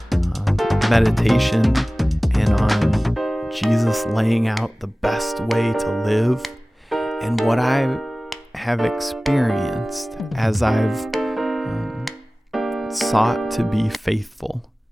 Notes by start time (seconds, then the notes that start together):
0.00 closed hi-hat
0.12 F2, kick, closed hi-hat
0.23 closed hi-hat
0.35 closed hi-hat
0.47 G1, closed hi-hat
0.58 F4 G4 A4, closed hi-hat
0.70 G1, closed hi-hat
0.82 snare, clap, closed hi-hat
0.94 F1, closed hi-hat
1.05 A1, closed hi-hat
1.17 A#1, closed hi-hat
1.29 C2 D#4 G4 C5, closed hi-hat
1.41 closed hi-hat
1.52 closed hi-hat
1.64 C3, kick, closed hi-hat
1.76 snare, clap, closed hi-hat
1.88 closed hi-hat
1.99 D#2, kick, closed hi-hat
2.11 closed hi-hat
2.23 kick, closed hi-hat
2.34 C2, closed hi-hat
2.46 D#4 G4 C5, kick, closed hi-hat
2.58 C2, closed hi-hat
2.70 snare, clap, closed hi-hat
2.81 D#2, closed hi-hat
2.93 A1, open hi-hat
3.05 A#1, closed hi-hat
3.16 D#4 G4 C5
3.63 D#4 G4 D#5, finger snap
3.86 D#4 G4 C5
4.57 finger snap
5.04 D4 G4 A#4
5.51 D4 G4 A#4, finger snap
5.74 D4 G4 A#4
6.45 finger snap
6.91 D#4 G4 A#4
7.38 D#4 G4 A4, finger snap
7.61 D#4 G4 A#4
8.32 finger snap
8.79 D4 F4 A4
9.26 D4 F4 A4, finger snap
9.49 D4 F4 G4
10.20 high tom
10.31 mid tom
10.43 mid tom
10.55 floor tom
10.66 C4 D#4 G4
11.13 C4 D#4 A4, finger snap
11.37 C4 D#4 A#4
12.07 finger snap
12.53 A#3 D4 G4
13.01 A#3 D4 G4, finger snap
13.24 A#3 D4 G4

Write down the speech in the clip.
um, meditation and on Jesus laying out the best way to live. And what I have experienced as I've um, sought to be faithful